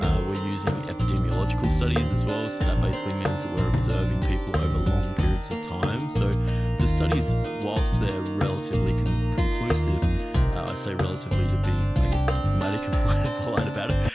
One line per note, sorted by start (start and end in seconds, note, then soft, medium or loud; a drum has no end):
0.00 0.14 D#2 medium
0.00 2.60 D#3 medium
0.00 0.34 C4 medium
0.00 kick loud
0.00 shaker soft
0.34 0.98 C4 medium
0.34 shaker medium
0.52 shaker soft
0.67 1.30 D4 medium
0.67 snare loud
0.67 low conga medium
0.67 shaker soft
0.84 shaker soft
0.99 1.57 A#1 medium
0.99 1.95 C4 medium
0.99 shaker medium
1.16 shaker soft
1.31 2.27 D4 medium
1.31 shaker soft
1.64 2.06 D#2 medium
1.64 4.21 G4 medium
1.64 kick loud
1.64 shaker medium
1.81 shaker soft
1.96 2.92 C4 medium
1.96 snare loud
1.96 shaker soft
2.12 2.24 A#1 medium
2.28 3.24 D4 medium
2.28 shaker medium
2.45 shaker soft
2.60 5.18 D#3 medium
2.60 kick loud
2.60 shaker soft
2.77 2.89 A#1 medium
2.93 3.56 C4 medium
3.10 shaker soft
3.25 3.88 D4 medium
3.25 snare medium
3.25 low conga medium
3.25 shaker soft
3.42 shaker soft
3.57 4.15 A#1 medium
3.57 4.53 C4 medium
3.57 kick medium
3.57 shaker medium
3.74 low conga medium
3.74 shaker soft
3.90 4.85 D4 medium
3.90 shaker soft
4.22 5.25 G4 medium
4.22 kick loud
4.22 shaker medium
4.39 shaker soft
4.47 shaker soft
4.54 4.78 D#2 medium
4.54 5.25 C4 medium
4.54 snare medium
4.54 shaker soft
4.63 shaker soft
4.70 kick medium
4.86 4.98 G2 medium
4.86 5.25 D4 medium
4.86 kick medium
4.86 shaker medium
5.03 shaker soft
5.18 5.30 D#2 medium
5.18 7.76 D#3 medium
5.18 kick loud
5.18 shaker soft
5.51 6.14 A#3 medium
5.51 shaker medium
5.68 shaker soft
5.83 6.47 D#4 medium
5.83 snare loud
5.83 low conga medium
5.83 shaker soft
6.00 shaker soft
6.15 6.73 A#1 medium
6.15 7.11 A#3 medium
6.15 shaker medium
6.32 shaker soft
6.47 7.44 D#4 medium
6.47 shaker soft
6.79 7.21 D#2 loud
6.79 9.36 F4 medium
6.79 kick loud
6.79 shaker medium
6.97 shaker soft
7.12 8.07 A#3 medium
7.12 snare medium
7.28 7.40 A#1 medium
7.44 8.40 D#4 medium
7.44 shaker medium
7.61 shaker soft
7.76 11.02 D#3 medium
7.76 kick loud
7.76 shaker soft
7.85 shaker soft
7.92 8.05 A#1 medium
7.92 shaker soft
8.02 shaker soft
8.09 8.72 A#3 medium
8.09 shaker medium
8.26 shaker soft
8.41 9.05 D#4 medium
8.41 snare medium
8.41 low conga medium
8.41 shaker soft
8.58 shaker soft
8.73 9.31 A#1 medium
8.73 9.69 A#3 medium
8.73 kick medium
8.73 shaker medium
8.90 shaker soft
9.06 10.02 D#4 medium
9.06 shaker soft
9.38 10.41 F4 medium
9.38 kick loud
9.38 shaker medium
9.55 shaker soft
9.70 9.94 D#2 medium
9.70 10.41 A#3 medium
9.70 snare medium
9.70 shaker soft
10.02 10.14 F2 medium
10.02 10.99 D#4 medium
10.02 kick medium
10.02 shaker medium
10.19 shaker soft
10.34 10.47 C2 medium
10.34 12.92 C3 medium
10.34 kick loud
10.34 shaker soft
10.67 11.30 C4 medium
10.67 shaker medium
10.84 shaker soft
10.99 11.62 D4 medium
10.99 snare medium
10.99 low conga medium
10.99 shaker soft
11.16 shaker soft
11.31 11.89 G1 medium
11.31 12.27 C4 medium
11.31 shaker medium
11.48 shaker soft
11.63 12.59 D4 medium
11.63 shaker soft
11.96 12.38 C2 loud
11.96 12.12 F4 medium
11.96 kick loud
11.96 shaker medium
12.12 14.09 G4 medium
12.12 shaker soft
12.28 13.24 C4 medium
12.28 snare medium
12.28 shaker soft
12.44 12.56 G1 medium
12.61 13.56 D4 medium
12.61 shaker medium
12.77 shaker soft
12.93 14.09 C3 medium
12.93 kick loud
12.93 shaker soft
13.09 13.21 G1 medium
13.09 shaker soft
13.25 13.88 C4 medium
13.25 shaker medium
13.42 shaker soft
13.57 14.09 D4 medium
13.57 snare loud
13.57 low conga medium
13.57 shaker soft
13.74 shaker soft
13.89 14.09 G1 medium
13.89 14.09 C4 medium
13.89 kick medium
13.89 shaker medium
14.05 low conga medium